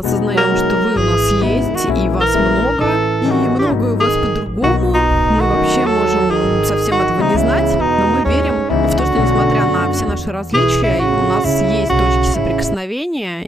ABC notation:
X:1
M:4/4
L:1/8
Q:"Swing" 1/4=132
K:G#m
V:1 name="Tenor saxophone"
z A3 G2 E F | z A3 =A2 F =G | z G2 z F D2 F- | F =A2 G3 F D |
[K:C#m] E2 D2 C2 E F- | F4- F z G E | F2 E2 F2 E E |]
V:2 name="Grand piano"
[G,B,DF] z [G,B,DF] z3 [G,B,DG] z | [G,A,CE] z [G,A,CE] z3 [E,=G,CD] z | [F,A,B,D] z3 [F,A,B,D] z3 | [F,=A,CD] z6 [C,,E,G,B,d]- |
[K:C#m] [C,,E,G,B,d]2 z4 [E,G,B,CD] z | [=D,A,B,CF]4 z4 | z8 |]
V:3 name="Trombone" clef=bass
z F,3 E,2 B,, D, | z E,3 E,2 D, E, | z D,2 z D, B,,2 D,- | D, F,2 D,3 D, ^B,, |
[K:C#m] C,2 B,,2 G,,2 C, =D,- | =D,4- D, z E, C, | C,2 C,2 C,2 C, C, |]
V:4 name="Upright bass" clef=bass
E,,,3 z G,,,3 z | A,,,4 =A,,,4 | G,,,3 =A,,, B,,,4 | D,,4 G,,,3 z |
[K:C#m] C,,2 E,,2 D,, z C,,2 | B,,,2 F,,2 E,,2 B,,,2 | A,,,2 C,,2 B,,,2 A,,,2 |]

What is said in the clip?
осознаем, что вы у нас есть, и вас много, и многое у вас по-другому. Мы вообще можем совсем этого не знать, но мы верим в то, что несмотря на все наши различия, у нас есть точки соприкосновения,